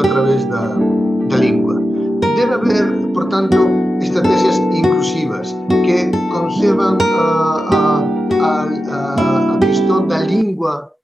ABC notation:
X:1
M:4/4
L:1/16
Q:"Swing 16ths" 1/4=69
K:D
V:1 name="Nylon-string guitar"
G8 z2 _B z4 z | F3 A3 F4 F2 A2 z2 | _B3 G3 F4 E2 G2 z2 |]
V:2 name="Reed electric piano"
[G,_B,DE_B]2 z [G,B,DEA]2 z [G,B,DEG]6 [G,=B,CEA]3 z | [F,B,DEA]2 z [F,B,DE_B=B]4- [F,B,DE_B=B] z2 [F,B,DEA]4 [G,_B,DEA_B]2- | [G,_B,DEA_B]2 z [G,B,DEf]4- [G,B,DEf] z2 [G,B,DEF]2 [G,=B,CEA]3 z |]